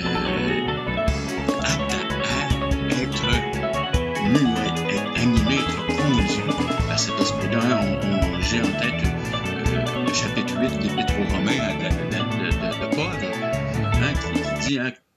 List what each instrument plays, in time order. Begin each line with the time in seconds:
Already playing: clean electric guitar B2 F#3 A3 D4
0.06 clean electric guitar B4
0.15 picked electric bass B1, clean electric guitar A4
0.25 clean electric guitar F#3 A3 C#5
0.36 picked electric bass B1, clean electric guitar B4
0.47 clean electric guitar F#4 G#4
0.67 picked electric bass D2, clean electric guitar D4 A4
0.77 clean electric guitar D5
0.86 picked electric bass B1, clean electric guitar F#2 A4 B4
0.97 clean electric guitar E5
1.06 picked electric bass C#2, clean electric guitar C#3 A4, kick, crash
1.28 clean electric guitar C#4 F#4, snare, closed hi-hat
1.38 picked electric bass C#2, clean electric guitar A4
1.48 clean electric guitar C#5, snare, closed hi-hat
1.59 picked electric bass C#2, clean electric guitar E5
1.69 clean electric guitar E3 A3, closed hi-hat
1.79 picked electric bass C#2, clean electric guitar C#5
1.89 clean electric guitar F#4, closed hi-hat
2.00 clean electric guitar A4
2.10 picked electric bass C#2, clean electric guitar C#4 B4, closed hi-hat
2.20 clean electric guitar C#5
2.29 picked electric bass C#2, clean electric guitar C#3 F#4, closed hi-hat
2.41 clean electric guitar A4
2.50 picked electric bass C#2, clean electric guitar C#3 C#5, kick, closed hi-hat
2.62 clean electric guitar C#5
2.71 clean electric guitar C#4 A4, kick, closed hi-hat
2.81 picked electric bass C#2
2.91 clean electric guitar B4, snare, closed hi-hat
3.02 picked electric bass C#2, clean electric guitar A4
3.12 clean electric guitar E3 A3 C#5, closed hi-hat
3.22 picked electric bass C#2, clean electric guitar B4
3.33 clean electric guitar F#4 G#4, kick, closed hi-hat
3.53 picked electric bass C#2, clean electric guitar C#4 A4, closed hi-hat
3.63 clean electric guitar E5
3.73 picked electric bass D2, clean electric guitar C#3 F#4 C#5, closed hi-hat
3.84 clean electric guitar F#5
3.93 picked electric bass E2, clean electric guitar E3 B4, kick, closed hi-hat
4.15 clean electric guitar F#4 G#4, snare, closed hi-hat
4.25 picked electric bass E2, clean electric guitar G#4 B4
4.35 clean electric guitar D5, snare, closed hi-hat
4.45 picked electric bass E2, clean electric guitar F#5
4.55 clean electric guitar B3 D4, snare, closed hi-hat
4.65 picked electric bass E2, clean electric guitar D5
4.75 clean electric guitar G#4, closed hi-hat
4.85 clean electric guitar B4
4.96 picked electric bass G#2, clean electric guitar G#4 C#5, closed hi-hat
5.06 clean electric guitar D5
5.15 picked electric bass E2, clean electric guitar B2 G#4, snare, closed hi-hat
5.26 clean electric guitar B4
5.36 picked electric bass E2, clean electric guitar E3 D5, kick, closed hi-hat
5.47 clean electric guitar D5
5.57 clean electric guitar G#4 A4, snare
5.66 picked electric bass E2, snare
5.78 clean electric guitar B4
5.88 picked electric bass E2, clean electric guitar G#4, snare
5.98 clean electric guitar B3 D4 C#5, snare
6.07 picked electric bass E2, clean electric guitar B4
6.18 clean electric guitar G#4, kick, snare
6.29 snare
6.38 picked electric bass G#2, clean electric guitar G#4 A4
6.49 clean electric guitar D5, snare
6.58 picked electric bass E2, clean electric guitar B2 G#4 B4, snare
6.68 clean electric guitar E5, snare
6.78 picked electric bass A1, clean electric guitar A2 A4, kick, crash
6.88 clean electric guitar E5
6.98 clean electric guitar C#4 D5, closed hi-hat
7.09 picked electric bass A2, clean electric guitar C#5
7.19 clean electric guitar G#4 C#5, snare, closed hi-hat
7.29 picked electric bass G#1
7.39 clean electric guitar E4 A4, closed hi-hat
7.50 picked electric bass A2, clean electric guitar C#5
7.59 clean electric guitar A2 A4, closed hi-hat
7.71 clean electric guitar E5
7.81 picked electric bass C#2, clean electric guitar C#4 C#5, closed hi-hat
8.01 picked electric bass C#2, clean electric guitar E3 A4, closed hi-hat
8.12 clean electric guitar E5
8.22 picked electric bass E1, clean electric guitar E3 A4, kick, closed hi-hat
8.33 clean electric guitar D5
8.42 clean electric guitar D4, kick, closed hi-hat
8.51 picked electric bass E2, clean electric guitar A4
8.63 clean electric guitar A4, snare, closed hi-hat
8.72 picked electric bass D2, clean electric guitar E5
8.82 clean electric guitar A4 D5, closed hi-hat
8.93 picked electric bass E2, clean electric guitar D5
9.03 clean electric guitar B2, kick, closed hi-hat
9.14 clean electric guitar B4
9.23 picked electric bass A1, clean electric guitar D4 A4, snare, closed hi-hat
9.34 clean electric guitar D5
9.44 picked electric bass F#2, clean electric guitar A3 A4, closed hi-hat
9.65 picked electric bass B1, clean electric guitar B2 A4, kick, closed hi-hat
9.75 clean electric guitar E5
9.86 clean electric guitar A3 D5, closed hi-hat
9.96 picked electric bass B2, clean electric guitar C#5
10.06 clean electric guitar A4 C#5, snare, closed hi-hat
10.16 picked electric bass A1
10.27 clean electric guitar D4 B4, closed hi-hat
10.36 picked electric bass B2, clean electric guitar D5
10.46 clean electric guitar F#2 B4, closed hi-hat
10.56 clean electric guitar E5
10.67 picked electric bass D2, clean electric guitar A3 D5, closed hi-hat
10.87 picked electric bass D2, clean electric guitar F#3 B4, closed hi-hat
10.98 clean electric guitar F#5
11.08 picked electric bass E2, clean electric guitar E3 A3 D4 A4 B4, kick, closed hi-hat
11.18 clean electric guitar D5
11.29 clean electric guitar D4, kick, closed hi-hat
11.38 picked electric bass E3, clean electric guitar A4
11.49 clean electric guitar A4, snare, closed hi-hat
11.59 picked electric bass D2, clean electric guitar E5
11.69 clean electric guitar A4 D5, closed hi-hat
11.79 picked electric bass E3, clean electric guitar D5
11.90 clean electric guitar B2, kick, snare, closed hi-hat
11.99 clean electric guitar B4
12.09 picked electric bass A2, clean electric guitar D4 A4, closed hi-hat
12.20 clean electric guitar D5
12.30 picked electric bass A2, clean electric guitar A3 A4, closed hi-hat
12.50 picked electric bass A1, clean electric guitar A2 A4, kick, closed hi-hat
12.61 clean electric guitar E5
12.71 clean electric guitar C#4 D5, closed hi-hat
12.81 picked electric bass A2, clean electric guitar C#5
12.91 clean electric guitar G#4 C#5, snare, closed hi-hat
13.02 picked electric bass G#1
13.12 clean electric guitar C#4 A4, closed hi-hat
13.22 picked electric bass A2, clean electric guitar E4 C#5
13.33 clean electric guitar B2 A4, closed hi-hat
13.42 clean electric guitar E5
13.52 picked electric bass C#2, clean electric guitar C#3 C#5, closed hi-hat
13.73 picked electric bass C#2, clean electric guitar D3 A4, closed hi-hat
13.84 clean electric guitar E5
13.92 picked electric bass E1, clean electric guitar E3 A4, kick, closed hi-hat
14.03 clean electric guitar D5
14.15 clean electric guitar D4, kick, snare, closed hi-hat
14.24 picked electric bass E2, clean electric guitar A4
14.34 clean electric guitar A4, snare, closed hi-hat
14.44 picked electric bass D2, clean electric guitar E5
14.55 clean electric guitar D5, closed hi-hat
14.59 clean electric guitar A4